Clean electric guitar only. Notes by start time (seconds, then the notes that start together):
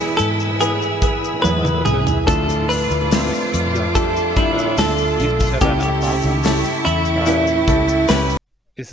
Already playing: G#4
0.17 A4
0.61 G#4
1.42 B4
1.85 G#4
2.27 A4
2.69 B4
3.95 A4
4.37 E4
4.79 A4
5.61 G4
6.85 E4
7.27 E4
8.09 B4